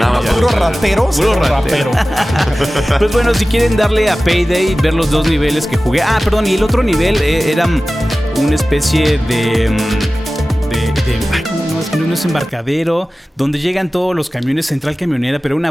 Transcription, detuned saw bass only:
0.02 A1
0.38 E2
0.86 A1
1.22 A1
1.57 A1
1.93 A1
2.29 E2
2.76 A1
3.12 A1
3.48 A1
3.83 F1
4.19 C2
4.67 F1
5.02 F1
5.38 F1
5.74 F1
6.10 C2
6.57 F1
6.93 F1
7.29 F1
7.64 D2
8.00 A1
8.48 D2
8.83 D2
9.19 D2
9.55 D2
9.91 A1
10.38 D2
10.74 D2
11.10 D2

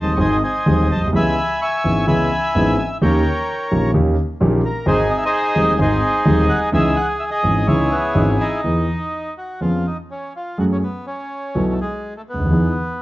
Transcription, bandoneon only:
Already playing: C5 D#5 A5
0.16 C#6
0.20 D#5 G#5 C6
0.32 G#5
0.44 C5 D#5 G#5
0.92 A5
1.16 E5 G#5 B5
1.62 E5 G#5 C#6
2.08 E5 G#5 B5
2.79 G#5
3.02 A#4 C#5 G5
4.65 A#4
4.87 D#4 G#4 C5
5.10 D#5
5.17 E5
5.26 G#4 C5 D#5
5.81 D#4 G#4 C5
6.49 F#5
6.74 G#4 E5
6.96 F#5
7.19 E5
7.31 G#4 D#5
7.67 E4 G#4 C#5
7.91 B3
8.27 C#4
8.41 D#4
9.38 F#4
9.61 F4
9.86 D#4
10.11 C#4
10.36 F4
10.59 F#4
10.72 C#4
10.83 B3
11.07 C#4
11.73 A3
11.81 G#3
12.17 A3
12.29 B3

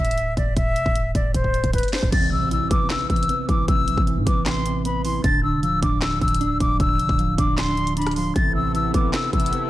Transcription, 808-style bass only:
0.00 D1
0.37 D1
0.57 D1
0.76 F1
0.86 D1
1.15 D1
1.34 D1
1.64 D1
2.03 C1
2.12 A1
2.71 A1
3.10 A1
3.49 A1
3.68 A1
3.88 B1
3.97 A1
4.17 A2
4.27 A1
5.24 D1
5.53 F1
5.68 D1
5.82 D1
6.21 D1
6.60 D1
6.80 D1
6.99 F1
7.09 D1
7.38 D1
8.36 A1
8.94 A1
9.33 A1

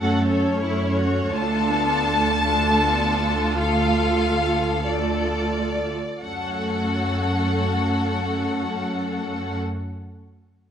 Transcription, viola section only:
Already playing: A3 C#4
0.25 C#4
1.34 A3 D4
1.71 B3
2.07 A3
2.45 A3 D4
2.82 B3
3.21 A3
3.61 F4
4.86 A3 F4
6.24 A3 C#4

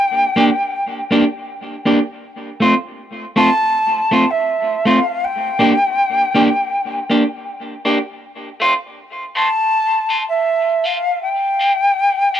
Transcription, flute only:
Already playing: G5
3.37 A5
4.31 E5
4.86 F5
5.24 G5
9.36 A5
10.29 E5
10.85 F5
11.22 G5

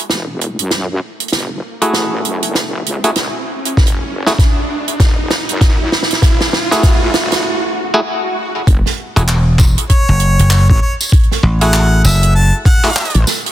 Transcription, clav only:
1.82 A3 E4 F#4 G#4
3.04 A3 E4 F#4 G#4
4.26 A3 E4 F#4 G#4
6.71 A3 E4 F#4 G#4
7.94 A3 E4 F#4 G#4
9.16 A3 E4 F#4 G#4
11.61 A3 E4 F#4 G#4
12.84 A3 E4 F#4 G#4

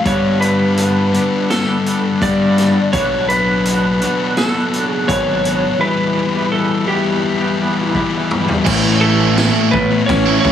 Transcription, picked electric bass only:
0.05 G2
2.22 G2
2.94 B1
5.09 G#1
8.66 A1
9.74 A1
10.09 A1
10.45 A1

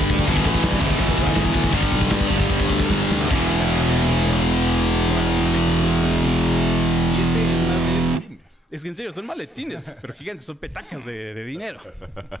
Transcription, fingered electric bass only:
0.10 D2
0.28 G1
0.45 A1
0.63 G2
0.81 G1
1.00 G1
1.18 D2
1.36 G1
1.55 D2
1.73 G1
1.92 B1
2.11 G2
2.30 G1
2.50 G1
2.70 D2
2.90 G1
3.10 D2
3.31 E1

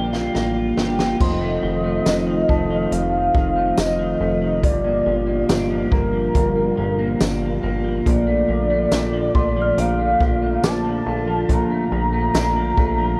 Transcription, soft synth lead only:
1.22 D#5
2.93 F5
3.79 D#5
4.64 D5
5.92 A#4
8.08 D5
9.80 F5
10.67 A5
11.52 A#5

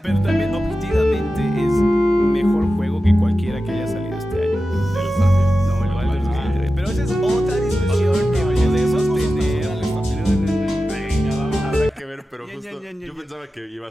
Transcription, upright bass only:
0.06 G1
0.91 D2
1.34 D2
1.76 A#1
2.61 F2
3.03 F2
3.46 A1
4.31 E2
4.73 G1
5.16 F#1
6.00 C#2
6.43 C#2
6.86 B1
7.71 F#2
8.12 B1
8.56 D2
9.40 A1
9.82 A1
10.25 G1
11.10 D2
11.52 D2

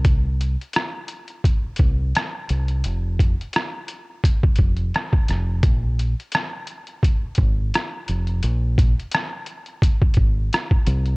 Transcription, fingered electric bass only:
Already playing: C2
1.80 C2
2.50 C2
2.85 F1
4.59 F1
5.29 F1
5.64 A#1
7.38 G#1
8.09 F1
8.44 A#1
10.17 G#1
10.87 C2

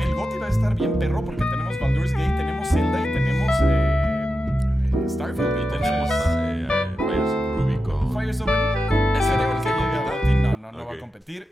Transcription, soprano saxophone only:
Already playing: C5
1.41 D#5
1.70 B4
2.15 G4
2.61 G4
2.75 A4
3.05 B4
3.48 E5
5.39 D5
5.82 F#5
6.10 E5
6.70 D5
6.99 C5
8.48 D5
8.76 B4
8.90 A4
9.20 G4
9.65 A4
10.11 B4

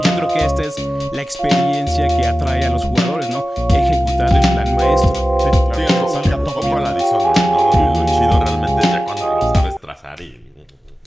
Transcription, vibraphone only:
Already playing: D#5 D#6
0.05 F4 F5
0.43 C#5 C#6
1.39 F4 F5
1.88 F4 F5
3.34 C#5 C#6
3.72 F4 F5
4.31 G4 G5
4.76 B4
4.81 C5 C6
6.26 C#5 C#6
6.63 F4 F5
7.00 G4 G5
7.24 G#4 G#5
7.74 F4 F5
9.20 D#5 D#6
9.56 G4 G5

